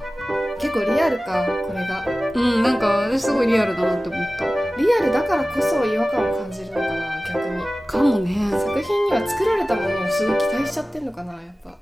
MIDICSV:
0, 0, Header, 1, 3, 480
1, 0, Start_track
1, 0, Key_signature, 0, "major"
1, 0, Tempo, 293830
1, 962, Time_signature, 4, 2, 24, 8
1, 17496, End_track
2, 0, Start_track
2, 0, Title_t, "Accordion"
2, 0, Program_c, 0, 21
2, 32, Note_on_c, 0, 71, 89
2, 133, Note_off_c, 0, 71, 0
2, 277, Note_on_c, 0, 71, 90
2, 754, Note_off_c, 0, 71, 0
2, 757, Note_on_c, 0, 74, 84
2, 857, Note_off_c, 0, 74, 0
2, 989, Note_on_c, 0, 74, 94
2, 1687, Note_on_c, 0, 76, 91
2, 1717, Note_off_c, 0, 74, 0
2, 1908, Note_off_c, 0, 76, 0
2, 1937, Note_on_c, 0, 77, 94
2, 2042, Note_off_c, 0, 77, 0
2, 2180, Note_on_c, 0, 74, 97
2, 2618, Note_off_c, 0, 74, 0
2, 2882, Note_on_c, 0, 79, 103
2, 3329, Note_off_c, 0, 79, 0
2, 3367, Note_on_c, 0, 76, 91
2, 3589, Note_off_c, 0, 76, 0
2, 3607, Note_on_c, 0, 74, 87
2, 3714, Note_off_c, 0, 74, 0
2, 3843, Note_on_c, 0, 72, 90
2, 4047, Note_off_c, 0, 72, 0
2, 4071, Note_on_c, 0, 72, 95
2, 4523, Note_off_c, 0, 72, 0
2, 4571, Note_on_c, 0, 74, 98
2, 5014, Note_off_c, 0, 74, 0
2, 5046, Note_on_c, 0, 72, 76
2, 5154, Note_off_c, 0, 72, 0
2, 5296, Note_on_c, 0, 72, 90
2, 5750, Note_on_c, 0, 76, 93
2, 5784, Note_off_c, 0, 72, 0
2, 6426, Note_off_c, 0, 76, 0
2, 6726, Note_on_c, 0, 79, 107
2, 7189, Note_on_c, 0, 76, 100
2, 7219, Note_off_c, 0, 79, 0
2, 7419, Note_off_c, 0, 76, 0
2, 7440, Note_on_c, 0, 74, 90
2, 7665, Note_off_c, 0, 74, 0
2, 7705, Note_on_c, 0, 71, 86
2, 8154, Note_on_c, 0, 74, 83
2, 8188, Note_off_c, 0, 71, 0
2, 8604, Note_off_c, 0, 74, 0
2, 8661, Note_on_c, 0, 74, 81
2, 10267, Note_off_c, 0, 74, 0
2, 10975, Note_on_c, 0, 78, 78
2, 11012, Note_off_c, 0, 78, 0
2, 11054, Note_on_c, 0, 79, 114
2, 11980, Note_off_c, 0, 79, 0
2, 11997, Note_on_c, 0, 76, 87
2, 12225, Note_on_c, 0, 72, 76
2, 12233, Note_off_c, 0, 76, 0
2, 12461, Note_on_c, 0, 71, 100
2, 12467, Note_off_c, 0, 72, 0
2, 12705, Note_off_c, 0, 71, 0
2, 14158, Note_on_c, 0, 86, 86
2, 14344, Note_on_c, 0, 83, 66
2, 14379, Note_off_c, 0, 83, 0
2, 14394, Note_off_c, 0, 86, 0
2, 14417, Note_on_c, 0, 84, 97
2, 15110, Note_off_c, 0, 84, 0
2, 15136, Note_on_c, 0, 81, 93
2, 15364, Note_off_c, 0, 81, 0
2, 15365, Note_on_c, 0, 84, 93
2, 15598, Note_off_c, 0, 84, 0
2, 15612, Note_on_c, 0, 81, 84
2, 15841, Note_off_c, 0, 81, 0
2, 15866, Note_on_c, 0, 79, 88
2, 16089, Note_off_c, 0, 79, 0
2, 16099, Note_on_c, 0, 74, 98
2, 17490, Note_off_c, 0, 74, 0
2, 17496, End_track
3, 0, Start_track
3, 0, Title_t, "Upright piano"
3, 0, Program_c, 1, 0
3, 465, Note_on_c, 1, 62, 69
3, 480, Note_on_c, 1, 67, 68
3, 486, Note_on_c, 1, 71, 80
3, 810, Note_off_c, 1, 62, 0
3, 817, Note_off_c, 1, 67, 0
3, 820, Note_off_c, 1, 71, 0
3, 1441, Note_on_c, 1, 62, 70
3, 1447, Note_on_c, 1, 67, 66
3, 1448, Note_on_c, 1, 71, 78
3, 1778, Note_off_c, 1, 62, 0
3, 1781, Note_off_c, 1, 67, 0
3, 1781, Note_off_c, 1, 71, 0
3, 2409, Note_on_c, 1, 62, 73
3, 2414, Note_on_c, 1, 67, 65
3, 2418, Note_on_c, 1, 71, 79
3, 2742, Note_off_c, 1, 62, 0
3, 2745, Note_off_c, 1, 67, 0
3, 2747, Note_off_c, 1, 71, 0
3, 3368, Note_on_c, 1, 64, 72
3, 3377, Note_on_c, 1, 67, 65
3, 3381, Note_on_c, 1, 72, 78
3, 3702, Note_off_c, 1, 64, 0
3, 3706, Note_off_c, 1, 67, 0
3, 3709, Note_off_c, 1, 72, 0
3, 4317, Note_on_c, 1, 64, 71
3, 4322, Note_on_c, 1, 67, 68
3, 4323, Note_on_c, 1, 72, 83
3, 4656, Note_off_c, 1, 64, 0
3, 4659, Note_off_c, 1, 67, 0
3, 4659, Note_off_c, 1, 72, 0
3, 5277, Note_on_c, 1, 64, 69
3, 5282, Note_on_c, 1, 67, 65
3, 5292, Note_on_c, 1, 72, 78
3, 5616, Note_off_c, 1, 64, 0
3, 5619, Note_off_c, 1, 67, 0
3, 5624, Note_off_c, 1, 72, 0
3, 6240, Note_on_c, 1, 64, 74
3, 6243, Note_on_c, 1, 67, 67
3, 6255, Note_on_c, 1, 72, 80
3, 6578, Note_off_c, 1, 64, 0
3, 6579, Note_off_c, 1, 67, 0
3, 6585, Note_off_c, 1, 72, 0
3, 7200, Note_on_c, 1, 62, 76
3, 7202, Note_on_c, 1, 67, 68
3, 7209, Note_on_c, 1, 71, 81
3, 7537, Note_off_c, 1, 62, 0
3, 7539, Note_off_c, 1, 67, 0
3, 7542, Note_off_c, 1, 71, 0
3, 8153, Note_on_c, 1, 62, 73
3, 8170, Note_on_c, 1, 71, 81
3, 8171, Note_on_c, 1, 67, 65
3, 8494, Note_off_c, 1, 62, 0
3, 8503, Note_off_c, 1, 67, 0
3, 8503, Note_off_c, 1, 71, 0
3, 9108, Note_on_c, 1, 62, 69
3, 9116, Note_on_c, 1, 67, 67
3, 9128, Note_on_c, 1, 71, 84
3, 9452, Note_off_c, 1, 62, 0
3, 9456, Note_off_c, 1, 67, 0
3, 9462, Note_off_c, 1, 71, 0
3, 10075, Note_on_c, 1, 62, 88
3, 10083, Note_on_c, 1, 67, 82
3, 10089, Note_on_c, 1, 71, 94
3, 10415, Note_off_c, 1, 62, 0
3, 10419, Note_off_c, 1, 67, 0
3, 10422, Note_off_c, 1, 71, 0
3, 11023, Note_on_c, 1, 64, 71
3, 11032, Note_on_c, 1, 67, 64
3, 11038, Note_on_c, 1, 72, 76
3, 11369, Note_off_c, 1, 64, 0
3, 11374, Note_off_c, 1, 67, 0
3, 11377, Note_off_c, 1, 72, 0
3, 11987, Note_on_c, 1, 67, 66
3, 11990, Note_on_c, 1, 64, 71
3, 12002, Note_on_c, 1, 72, 80
3, 12331, Note_off_c, 1, 67, 0
3, 12333, Note_off_c, 1, 64, 0
3, 12339, Note_off_c, 1, 72, 0
3, 12956, Note_on_c, 1, 62, 88
3, 12959, Note_on_c, 1, 67, 79
3, 12970, Note_on_c, 1, 71, 96
3, 13296, Note_off_c, 1, 62, 0
3, 13298, Note_off_c, 1, 67, 0
3, 13303, Note_off_c, 1, 71, 0
3, 13917, Note_on_c, 1, 62, 90
3, 13922, Note_on_c, 1, 67, 80
3, 13923, Note_on_c, 1, 71, 94
3, 14257, Note_off_c, 1, 62, 0
3, 14259, Note_off_c, 1, 67, 0
3, 14260, Note_off_c, 1, 71, 0
3, 14871, Note_on_c, 1, 65, 75
3, 14879, Note_on_c, 1, 69, 69
3, 14887, Note_on_c, 1, 72, 86
3, 15214, Note_off_c, 1, 65, 0
3, 15218, Note_off_c, 1, 69, 0
3, 15222, Note_off_c, 1, 72, 0
3, 15820, Note_on_c, 1, 65, 75
3, 15837, Note_on_c, 1, 69, 64
3, 15838, Note_on_c, 1, 72, 80
3, 16169, Note_off_c, 1, 65, 0
3, 16177, Note_off_c, 1, 69, 0
3, 16178, Note_off_c, 1, 72, 0
3, 16798, Note_on_c, 1, 67, 82
3, 16800, Note_on_c, 1, 62, 87
3, 16807, Note_on_c, 1, 71, 96
3, 17138, Note_off_c, 1, 67, 0
3, 17139, Note_off_c, 1, 62, 0
3, 17142, Note_off_c, 1, 71, 0
3, 17496, End_track
0, 0, End_of_file